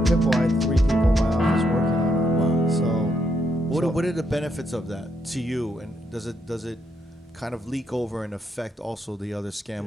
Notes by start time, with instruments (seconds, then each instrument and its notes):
Already playing: ambient pad E2 C#3 E3 A3, harp E3 A3 C#4 E4
0.06 kick, shaker
0.21 shaker
0.33 harp E4, finger snap, shaker
0.49 shaker
0.61 shaker
0.76 kick, shaker
0.89 harp A3 C#4 E4, shaker
1.04 kick
1.15 harp C#4, kick, shaker
1.32 shaker
1.39 harp E2 B2, ambient pad E3
1.44 harp E3, ambient pad B3 G#4
1.49 harp G#3 B3
1.54 harp E4